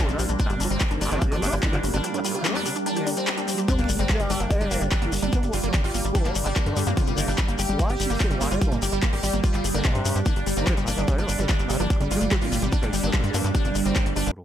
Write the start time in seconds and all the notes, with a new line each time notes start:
Already playing: G3 A#3 D4 G4 D5 C6
0.09 A#1 G3, closed hi-hat, shekere
0.19 A#1 G4, open hi-hat, shekere
0.29 A#1 D4, closed hi-hat, shekere
0.39 G3 D4, kick, closed hi-hat, shekere
0.49 G1 G4, closed hi-hat, shekere
0.60 G1 D4, open hi-hat, shekere
0.70 G1 G3 C4, closed hi-hat, shekere
0.80 G4, kick, clap, closed hi-hat, shekere
0.91 G1 D4, closed hi-hat, shekere
1.01 G1 G3 D4, open hi-hat, shekere
1.11 G1 G4, closed hi-hat, shekere
1.21 D4, kick, closed hi-hat, shekere
1.32 G1 G3 D4, closed hi-hat, shekere
1.42 G1 G4, open hi-hat, shekere
1.52 G1 D4, closed hi-hat, shekere
1.62 G3 D4, kick, clap, closed hi-hat, shekere
1.73 G1 G4, closed hi-hat, shekere
1.83 G1 D4, open hi-hat, shekere
1.94 G1 G3 D4, closed hi-hat, shekere
2.04 G4, closed hi-hat, shekere
2.14 D4, closed hi-hat, shekere
2.25 G3 F4, open hi-hat, shekere
2.35 G4, closed hi-hat, shekere
2.45 D4, clap, closed hi-hat, shekere
2.55 G3 D4, clap, open hi-hat, shekere
2.66 G4, open hi-hat, shekere
2.75 D4, closed hi-hat, shekere
2.86 G3 D4, closed hi-hat, swell, shekere
2.96 G4, closed hi-hat, shekere
3.07 D4, open hi-hat, shekere
3.17 G3 C4, closed hi-hat, shekere
3.27 G4, clap, closed hi-hat, shekere
3.38 D4, closed hi-hat, shekere
3.48 G3, open hi-hat, shekere
3.58 G4, closed hi-hat, shekere
3.68 G3 D4 G4, kick, closed hi-hat, sub drop, shekere
3.78 G1 A#3, closed hi-hat, shekere
3.89 G1 G3, open hi-hat, shekere
3.93 G4
3.99 G1 G3 C4, closed hi-hat, shekere
4.09 A#3, kick, clap, closed hi-hat, shekere
4.20 G1 G3, closed hi-hat, shekere
4.30 G1 G3 D4, open hi-hat, shekere
4.39 G1 A#3 D5, closed hi-hat, shekere
4.51 G3, kick, closed hi-hat, shekere
4.60 G1 G3 D4 D6, closed hi-hat, shekere
4.71 G1 A#3, open hi-hat, shekere
4.81 G1 G3, closed hi-hat, shekere
4.91 G3 D4, kick, clap, closed hi-hat, shekere
5.02 G1 A#3, closed hi-hat, shekere
5.12 G1 G3, open hi-hat, shekere
5.22 G1 G3 D4, closed hi-hat, shekere
5.33 A#3, kick, closed hi-hat, shekere
5.43 G1 G3, closed hi-hat, shekere
5.53 G1 G3 F4, open hi-hat, shekere
5.63 G1 A#3, closed hi-hat, shekere
5.74 G3, kick, clap, closed hi-hat, shekere
5.84 G#1 G3 F4, open hi-hat, shekere
5.94 G#1 A#3, open hi-hat, shekere
6.05 G#1 G3, closed hi-hat, shekere
6.15 G3 D4, kick, closed hi-hat, shekere
6.25 G1 A#3, clap, closed hi-hat, shekere
6.35 G1 G3, open hi-hat, shekere
6.45 G1 G3 D4, closed hi-hat, shekere
6.56 A#3, kick, clap, closed hi-hat, shekere
6.66 G2 G3, closed hi-hat, shekere
6.76 G2 G3, open hi-hat, shekere
6.87 G2 A#3, closed hi-hat, zap, shekere
6.97 G3 F4, kick, closed hi-hat, shekere
7.07 G1 G3, closed hi-hat, shekere
7.17 G1 A#3, open hi-hat, shekere
7.28 G1 G3 D4, closed hi-hat, shekere
7.38 G3, kick, clap, closed hi-hat, shekere
7.48 G1 A#3, closed hi-hat, shekere
7.59 G1 G3 G4, open hi-hat, shekere
7.69 G1 G3, closed hi-hat, shekere
7.79 A#3, kick, closed hi-hat, shekere
7.89 G1 G3 G4, closed hi-hat, shekere
8.00 G1 G3, open hi-hat, shekere
8.10 G1 A#3, closed hi-hat, shekere
8.20 G3 F4, kick, clap, closed hi-hat, shekere
8.31 G1 G3, closed hi-hat, shekere
8.41 G1 A#3, open hi-hat, shekere
8.51 G1 G3 F4, closed hi-hat, shekere
8.61 G3, kick, closed hi-hat, shekere
8.72 G1 A#3, closed hi-hat, shekere
8.82 G1 G3 G4, open hi-hat, shekere
8.92 G1 G3, closed hi-hat, shekere
9.02 A#3, kick, clap, closed hi-hat, shekere
9.13 G#1 G3 G4, open hi-hat, shekere
9.23 G#1 G3, open hi-hat, shekere
9.33 G#1 A#3, closed hi-hat, shekere
9.44 G3 F4, kick, closed hi-hat, shekere
9.54 G1 G3, clap, closed hi-hat, shekere
9.64 G1 G#4, open hi-hat, shekere
9.74 G1 A#3 D4, closed hi-hat, shekere
9.84 G3, kick, clap, closed hi-hat, shekere
9.95 G2 G3, closed hi-hat, shekere
10.05 G2 G3, open hi-hat, shekere
10.16 G2 G4, closed hi-hat, shekere
10.26 A#3 D4, kick, closed hi-hat, shekere
10.36 G1 G3, closed hi-hat, shekere
10.46 G1 G3, open hi-hat, shekere
10.57 G1 A#3 C4, closed hi-hat, shekere
10.67 G3, kick, clap, closed hi-hat, shekere
10.77 G1 G3, closed hi-hat, shekere
10.87 G1 A#3 D4, open hi-hat, shekere
10.98 G1 G3, closed hi-hat, shekere
11.08 G3, kick, closed hi-hat, shekere
11.18 G1 A#3 D4 G6, closed hi-hat, shekere
11.29 G1 G3, open hi-hat, shekere
11.39 G1 G3, closed hi-hat, shekere
11.49 A#3 D4, kick, clap, closed hi-hat, shekere
11.59 G1 G3, closed hi-hat, shekere
11.70 G1 G3, open hi-hat, shekere
11.79 G1 A#3 D4, closed hi-hat, shekere
11.90 G3, kick, closed hi-hat, shekere
12.01 G1 G3, closed hi-hat, shekere
12.11 G1 A#3 F4, open hi-hat, shekere
12.21 G1 G3, closed hi-hat, shekere
12.31 G3, kick, clap, closed hi-hat, shekere
12.41 G#1 A#3 F4, open hi-hat, shekere
12.52 G#1 G3, open hi-hat, shekere
12.62 G#1 G3, closed hi-hat, shekere
12.72 A#3 D4, kick, closed hi-hat, shekere
12.82 G1 G3, clap, closed hi-hat, shekere
12.93 G1 G3, open hi-hat, shekere
13.03 G1 A#3 D4, closed hi-hat, shekere
13.13 G3, kick, clap, closed hi-hat, shekere
13.23 G2 G3, closed hi-hat, shekere
13.34 G2 A#3, open hi-hat, zap, shekere
13.44 G2 G3, closed hi-hat, shekere
13.55 G3 D4, kick, closed hi-hat, shekere
13.65 G1 A#3, closed hi-hat, shekere
13.75 G1 G3, open hi-hat, shekere
13.85 G1 G3 C4, closed hi-hat, shekere
13.95 A#3, kick, clap, closed hi-hat, shekere
14.06 G1 G3, closed hi-hat, shekere
14.16 G1 G3 D4, open hi-hat, shekere
14.27 G1 A#3, closed hi-hat, shekere